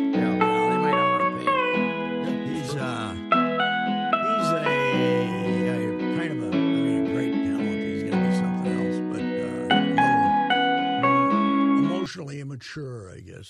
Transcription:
Already playing: A3 C#4 E4 A4
0.13 B1 B2 D#3 F#3 B3 D#4 A4
0.41 A4
0.67 F#3 B3 D#4 A4
0.93 C#5
1.19 F#3 B3 D#4 A4 C#5
1.47 B4
1.73 E2 E3 G#3 B3 E4 G#4
2.26 G#3 B3 E4 G#4
2.53 B3 E4 G#4
2.79 G#3 B3 E4 G#4
3.32 E2 E3 G#3 B3 E4 G#4 E5
3.60 F#5
3.86 G#3 B3 E4 G#4
4.13 E5
4.39 G#3 B3 E4 G#4
4.65 B3 E4 G#4 B4
4.92 B1 B2 D#3 F#3 B3 D#4 B4
5.45 F#3 B3 D#4 B4
5.99 F#3 B3 D#4 B4
6.52 A1 A2 E3 A3 C#4 E4 A4
7.05 D#2 A3 C#4 E4 A4
7.32 A3 C#4 E4 A4
7.58 C#2 A3 C#4 E4 A4
8.11 B1 B2 D#3 F#3 B3 D#4 B4
8.64 F#3 B3 D#4 B4
9.18 F#3 B3 D#4 B4
9.71 E2 E3 G#3 C#4 G#4 B4 F#5
9.98 G#5
10.23 G#3 C#4 G#4 B4
10.50 C#4 G#4 B4 F#5
10.77 G#3 C#4 G#4 B4
11.03 C#4 G#4 B4 C#5
11.30 C#2 C#3 G#3 C#4 E4 G#4
11.83 G#3 C#4 E4 G#4

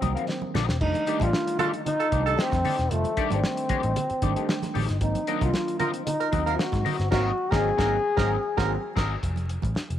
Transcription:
Already playing: C4
0.01 C2 D#3 F#3 A#3 C4 F#4 A#4 D#5, kick, closed hi-hat, muted conga, high conga
0.15 C4 F#4 A#4 F5, closed hi-hat
0.27 muted clean electric guitar stroke, snare, muted conga
0.42 muted clean electric guitar stroke, high conga
0.54 A#1 C4 F#4 A#4 D#5, snare, muted conga, low conga
0.68 E1, muted clean electric guitar stroke, snare
0.81 F1 D#3 G3 A3 D4 D#4, kick, crash
0.94 closed hi-hat, high conga
1.06 D#3 G3 A3 D4 D#4 G4 A4 D5, closed hi-hat, muted conga
1.20 A1 F4, kick, closed hi-hat, high conga
1.33 snare
1.47 muted clean electric guitar stroke, closed hi-hat
1.59 D#4 F4 G4 A4 D5, closed hi-hat, muted conga, high conga, low conga
1.74 muted clean electric guitar stroke, closed hi-hat
1.86 D#4, muted clean electric guitar stroke, closed hi-hat, muted conga, low conga
2.00 A4, muted clean electric guitar stroke, closed hi-hat
2.12 C2 D#3 G3 A3 C4 D#4 G4 A4 D5, kick, closed hi-hat, high conga
2.19 D4
2.26 D#4 G4 A4 D#5, closed hi-hat
2.38 C4, snare, muted conga
2.52 F2, muted clean electric guitar stroke, kick, snare, closed hi-hat, high conga
2.64 D#4 G4 A4 D5, open hi-hat, low conga
2.78 E1, muted clean electric guitar stroke, snare, closed hi-hat
2.90 F1 D#3 G3 A3 F4, closed hi-hat
3.04 closed hi-hat, high conga
3.16 D#3 G3 A3 D4 D#4 G4 A4 D5, kick, closed hi-hat, muted conga
3.31 G#1 C4, closed hi-hat, high conga
3.44 snare
3.57 muted clean electric guitar stroke, closed hi-hat
3.69 D#4 G4 A4 D5, muted picked electric bass stroke, kick, closed hi-hat, muted conga, high conga, low conga
3.83 A1, muted clean electric guitar stroke, closed hi-hat
3.96 muted clean electric guitar stroke, closed hi-hat, muted conga, low conga
4.09 muted clean electric guitar stroke, muted picked electric bass stroke, closed hi-hat
4.22 G#1 D#3 G3 A3 D4 D#4 G4 A4 D5, kick, closed hi-hat, muted conga, high conga
4.36 D#4 G4 A4 D#5, closed hi-hat
4.49 snare, muted conga
4.62 muted clean electric guitar stroke, snare, closed hi-hat, high conga
4.74 A1 D#4 G4 A4 D5, open hi-hat, low conga
4.88 G1, muted clean electric guitar stroke, snare, closed hi-hat
5.01 G#1 D#3 F#3 A#3 C4 D#4, kick, closed hi-hat, muted conga
5.15 closed hi-hat, high conga
5.27 D#3 F#3 A#3 C4 D4 F#4 A#4 D#5, closed hi-hat
5.41 C2 F4, kick, closed hi-hat, high conga
5.54 snare, muted conga
5.68 muted clean electric guitar stroke, closed hi-hat
5.79 C4 F4 F#4 A#4 D#5, closed hi-hat, muted conga, high conga, low conga
5.93 muted clean electric guitar stroke, closed hi-hat
6.06 D#4, muted clean electric guitar stroke, closed hi-hat, muted conga, low conga
6.20 A#4, muted clean electric guitar stroke, closed hi-hat
6.32 D#2 D#3 F#3 A#3 B3 C4 F#4 A#4 D#5, kick, closed hi-hat, muted conga, high conga
6.40 C4
6.46 C4 F#4 A#4 F5, closed hi-hat
6.59 F#4, snare
6.72 G#2, muted clean electric guitar stroke, kick, snare, closed hi-hat, high conga
6.85 C4 F#4 A#4 D#5, open hi-hat, muted conga, low conga
6.99 G1, muted clean electric guitar stroke, snare, closed hi-hat
7.11 G#1 D#3 F#3 A#3 C4 F#4 A#4 D#5, kick, snare, crash
7.51 G#1 D#3 F#3 A#3 C4 F#4 G#4 A#4 D#5, kick, snare
7.60 C4
7.77 G#1 D#3 F#3 A#3 C4 F#4 A#4 D#5, kick, snare
7.86 C4
8.16 G#1 D#3 F#3 A#3 C4 F#4 A#4 C5 D#5, kick, snare
8.25 C4
8.57 G#1 D#3 F#3 A#3 C4 F#4 A#4 C5, kick, snare
8.65 C4
8.96 G#1 C4 F#4 A#4 D#5, kick, snare, crash
9.23 F1, kick, closed hi-hat, muted conga
9.36 closed hi-hat, high conga
9.49 closed hi-hat
9.62 A1, kick, closed hi-hat, high conga
9.75 muted picked electric bass stroke, snare, muted conga
9.90 F1, closed hi-hat

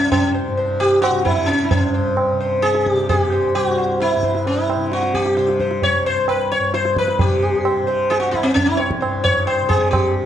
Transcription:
Already playing: C2 G2 C3 C#4
0.12 C#4, tabla na, tabla ge
0.34 C5
0.48 G2
0.57 C5
0.80 G4, tabla te
1.02 F#4, tabla na
1.10 C3
1.25 E4, tabla tin, tabla ge
1.46 C#4, tabla te
1.64 E4
1.71 G2 C#4 C5, tabla tin, tabla ge
1.94 C5
2.17 tabla na
2.33 C3
2.40 C5
2.62 G#4, tabla te
2.75 tabla te
2.86 G4, tabla ke
2.94 C3, tabla te
3.09 G#4, tabla tin, tabla ge
3.21 G4
3.32 C5
3.55 C2 G4, tabla na
3.67 F#4
3.78 C5
4.00 E4, tabla te
4.11 tabla te
4.16 G2
4.23 C5, tabla ke
4.35 tabla te
4.47 E4, tabla tin
4.69 C5, tabla na
4.76 C3
4.92 F#4, tabla te
5.03 tabla te
5.14 G4, tabla ke
5.26 tabla te
5.37 C3 C5, tabla te
5.49 tabla te
5.60 C5, tabla ke
5.71 tabla te
5.82 C#5, tabla tin, tabla ge
5.99 C2
6.06 C5
6.28 B4, tabla na
6.52 C#5
6.59 G2
6.74 C5, tabla te
6.85 tabla te
6.96 B4, tabla ke
7.08 tabla te
7.19 C3 G4, tabla tin, tabla ge
7.42 C5
7.65 C5, tabla na
7.82 C3
7.87 C5, tabla na
8.10 G#4, tabla te
8.20 F#4, tabla te
8.31 E4, tabla ke
8.41 C2 C4
8.46 tabla te
8.54 C#4, tabla tin, tabla ge
8.65 E4
8.77 C#5, tabla na
8.91 tabla ke
9.01 G2 C5, tabla na
9.24 C#5, tabla tin, tabla ge
9.47 C5, tabla na
9.62 C3
9.69 G#4, tabla tin, tabla ge
9.91 G4, tabla na, tabla ge
10.22 C3

